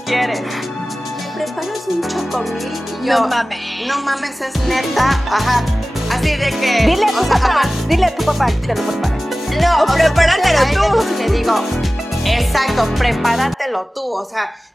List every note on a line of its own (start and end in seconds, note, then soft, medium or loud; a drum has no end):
0.00 1.99 B4 medium
0.06 2.00 B2 medium
0.06 2.01 D3 medium
0.06 0.15 F#3 medium
0.06 2.00 A3 medium
0.06 2.00 C#4 medium
0.06 2.00 D4 medium
0.06 2.01 F#4 medium
0.06 2.01 A5 medium
0.06 closed hi-hat medium
0.06 shaker medium
0.22 0.25 A3 loud
0.22 shaker soft
0.35 0.41 B3 medium
0.35 shaker medium
0.50 0.53 D4 medium
0.50 closed hi-hat medium
0.50 shaker soft
0.62 0.72 F#4 medium
0.62 closed hi-hat medium
0.62 shaker medium
0.78 0.83 F#3 medium
0.90 0.97 A3 medium
0.90 shaker medium
1.05 1.09 B3 medium
1.05 closed hi-hat medium
1.05 shaker soft
1.19 1.28 F#3 medium
1.19 closed hi-hat medium
1.19 shaker soft
1.34 1.37 A3 medium
1.47 1.53 B3 medium
1.47 shaker medium
1.62 1.65 D4 medium
1.62 closed hi-hat medium
1.62 shaker soft
1.75 1.84 F#4 medium
1.75 closed hi-hat medium
1.75 shaker medium
1.90 1.95 F#3 medium
1.90 closed hi-hat soft
2.02 4.52 E2 medium
2.02 4.52 G#3 medium
2.02 2.09 B3 medium
2.02 4.52 B3 medium
2.02 4.53 D4 medium
2.02 3.42 E4 medium
2.02 4.53 F#4 medium
2.02 3.42 D5 medium
2.02 3.42 G#5 medium
2.02 shaker medium
2.18 2.21 D4 medium
2.18 closed hi-hat medium
2.18 shaker soft
2.31 2.40 G#3 medium
2.31 closed hi-hat medium
2.31 shaker medium
2.46 2.49 B3 loud
2.46 shaker soft
2.59 2.65 D4 medium
2.59 shaker medium
2.74 2.77 E4 medium
2.74 closed hi-hat medium
2.74 shaker soft
2.87 2.96 G#4 medium
2.87 closed hi-hat medium
2.87 shaker medium
3.02 3.07 G#3 medium
3.15 3.21 B3 medium
3.15 shaker medium
3.30 3.33 D4 medium
3.30 closed hi-hat medium
3.30 shaker soft
4.55 4.68 A1 loud
4.55 6.48 B3 medium
4.55 9.00 C#4 medium
4.55 6.49 C#4 medium
4.55 6.49 E4 medium
4.55 9.00 B4 medium
4.55 kick loud
4.55 closed hi-hat medium
4.55 crash loud
4.55 downlifter medium
4.55 shaker medium
4.70 closed hi-hat medium
4.70 shaker soft
4.83 4.95 A4 loud
4.83 4.98 C#5 medium
4.83 open hi-hat loud
4.83 shaker medium
4.98 5.09 A1 loud
4.98 5.05 E5 medium
4.98 closed hi-hat medium
4.98 shaker medium
5.11 kick loud
5.11 snare loud
5.11 closed hi-hat medium
5.11 shaker medium
5.27 5.33 A5 loud
5.39 5.63 A1 loud
5.39 5.44 A5 loud
5.39 open hi-hat loud
5.39 high conga medium
5.39 shaker medium
5.54 5.59 A4 medium
5.54 closed hi-hat medium
5.54 shaker soft
5.67 5.80 A2 medium
5.67 5.72 E4 medium
5.67 kick loud
5.67 closed hi-hat medium
5.67 shaker medium
5.82 5.89 C#5 medium
5.82 closed hi-hat medium
5.95 6.35 A1 loud
5.95 6.07 A4 loud
5.95 open hi-hat loud
5.95 shaker medium
6.10 closed hi-hat medium
6.10 high conga medium
6.10 shaker medium
6.23 6.28 G#4 loud
6.23 kick loud
6.23 snare loud
6.23 closed hi-hat medium
6.23 shaker medium
6.38 6.49 A1 medium
6.38 low conga medium
6.51 6.76 G#3 medium
6.51 6.76 B3 medium
6.51 6.76 C#4 medium
6.51 6.77 E4 medium
6.51 open hi-hat loud
6.51 shaker medium
6.66 6.75 C#5 medium
6.66 closed hi-hat medium
6.66 shaker soft
6.79 6.92 A1 loud
6.79 8.73 B3 medium
6.79 8.73 C#4 medium
6.79 8.73 E4 medium
6.79 6.89 C#5 medium
6.79 kick loud
6.79 closed hi-hat medium
6.79 shaker medium
6.95 closed hi-hat medium
6.95 shaker soft
7.08 7.19 A4 loud
7.08 7.18 B4 medium
7.08 open hi-hat loud
7.08 shaker medium
7.22 7.33 A1 loud
7.22 7.31 B4 medium
7.22 7.29 E5 medium
7.22 closed hi-hat medium
7.22 shaker soft
7.35 kick loud
7.35 snare loud
7.35 closed hi-hat medium
7.35 shaker medium
7.51 7.57 A5 loud
7.63 7.87 A1 medium
7.63 7.68 A5 loud
7.63 open hi-hat loud
7.63 high conga medium
7.63 shaker loud
7.79 7.83 A4 loud
7.79 closed hi-hat medium
7.79 shaker medium
7.91 8.04 A2 medium
7.91 7.96 E4 medium
7.91 kick loud
7.91 closed hi-hat medium
7.91 shaker medium
8.07 8.13 C#5 medium
8.07 closed hi-hat medium
8.19 8.59 A1 loud
8.19 8.31 A4 loud
8.19 snare medium
8.19 open hi-hat loud
8.19 shaker medium
8.35 closed hi-hat medium
8.35 high conga medium
8.35 shaker soft
8.48 8.52 G#4 loud
8.48 kick loud
8.48 snare loud
8.48 closed hi-hat medium
8.48 shaker medium
8.62 8.73 A1 medium
8.62 low conga medium
8.76 9.01 G#3 medium
8.76 9.01 B3 medium
8.76 9.01 C#4 medium
8.76 9.01 E4 medium
8.76 open hi-hat loud
8.76 shaker medium
8.90 closed hi-hat medium
8.90 high conga medium
8.90 shaker soft
9.03 9.16 B1 loud
9.03 10.99 D3 medium
9.03 10.96 A3 medium
9.03 10.97 C#4 medium
9.03 10.97 D4 medium
9.03 10.97 F#4 medium
9.03 10.99 B4 medium
9.03 10.98 A5 medium
9.03 kick loud
9.03 closed hi-hat medium
9.03 shaker medium
9.19 closed hi-hat medium
9.19 shaker soft
9.32 9.43 B4 loud
9.32 open hi-hat loud
9.32 shaker medium
9.47 9.58 B1 loud
9.47 9.53 F#5 medium
9.47 closed hi-hat medium
9.47 shaker medium
9.60 kick loud
9.60 snare loud
9.60 closed hi-hat medium
9.60 shaker medium
9.74 9.81 B5 loud
9.88 10.12 B1 loud
9.88 9.92 B5 loud
9.88 open hi-hat loud
9.88 high conga medium
9.88 shaker medium
10.03 10.07 B4 loud
10.03 closed hi-hat medium
10.03 shaker medium
10.15 10.29 F#1 medium
10.15 10.20 F#4 medium
10.15 kick loud
10.15 closed hi-hat medium
10.15 shaker medium
10.31 10.37 E5 medium
10.31 closed hi-hat soft
10.44 10.83 B1 medium
10.44 10.55 B4 loud
10.44 open hi-hat loud
10.44 shaker medium
10.59 closed hi-hat medium
10.59 high conga medium
10.59 shaker soft
10.72 10.76 A4 loud
10.72 kick loud
10.72 snare loud
10.72 closed hi-hat medium
10.72 shaker medium
10.86 10.98 B1 medium
10.86 low conga medium
10.99 11.24 G#3 medium
10.99 11.25 B3 medium
10.99 11.25 D4 medium
10.99 13.50 E4 medium
10.99 11.25 F#4 medium
10.99 13.50 D5 medium
10.99 13.50 G#5 medium
10.99 open hi-hat loud
10.99 shaker medium
11.16 closed hi-hat medium
11.16 shaker soft
11.27 11.41 E1 loud
11.27 12.65 G#3 medium
11.27 12.65 B3 medium
11.27 12.66 D4 medium
11.27 12.66 F#4 medium
11.27 kick loud
11.27 closed hi-hat medium
11.27 shaker medium
11.43 open hi-hat medium
11.43 shaker soft
11.56 11.67 E4 loud
11.56 open hi-hat loud
11.56 shaker medium
11.71 11.82 E1 loud
11.71 11.78 B4 medium
11.71 closed hi-hat medium
11.71 shaker medium
11.84 kick loud
11.84 snare loud
11.84 closed hi-hat medium
11.84 shaker medium
11.99 12.06 E5 loud
11.99 closed hi-hat soft
11.99 shaker soft
12.11 12.36 E1 medium
12.11 12.16 E5 loud
12.11 open hi-hat loud
12.11 high conga loud
12.11 shaker medium
12.27 12.31 E4 medium
12.27 kick medium
12.27 closed hi-hat medium
12.27 shaker medium
12.40 12.53 E2 medium
12.40 12.44 B3 medium
12.40 kick loud
12.40 closed hi-hat medium
12.40 shaker medium
12.55 12.61 G#4 medium
12.55 closed hi-hat soft
12.68 13.12 E1 medium
12.68 13.08 G#3 medium
12.68 13.08 B3 medium
12.68 13.08 D4 medium
12.68 12.79 E4 loud
12.68 13.08 G#4 loud
12.68 snare medium
12.68 open hi-hat loud
12.68 shaker medium
12.83 closed hi-hat soft
12.83 high conga medium
12.83 shaker soft
12.96 13.01 D4 loud
12.96 kick loud
12.96 snare loud
12.96 closed hi-hat medium
12.96 shaker medium
13.11 13.49 E2 medium
13.11 13.23 G#3 medium
13.11 13.23 B3 medium
13.11 13.24 D4 medium
13.11 13.24 F#4 medium
13.11 low conga medium
13.11 shaker soft
13.25 open hi-hat loud
13.25 shaker medium
13.39 closed hi-hat medium
13.39 high conga medium
13.39 shaker medium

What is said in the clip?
quieres? ¿Me preparas un chocomil? Y yo, no mames. No mames, es neta, ajá. Así de que. Dile a tu papá, dile a tu papá que te lo prepare. No, o, prepáratelo tú. Y le digo, Exacto, prepáratelo tú, o sea,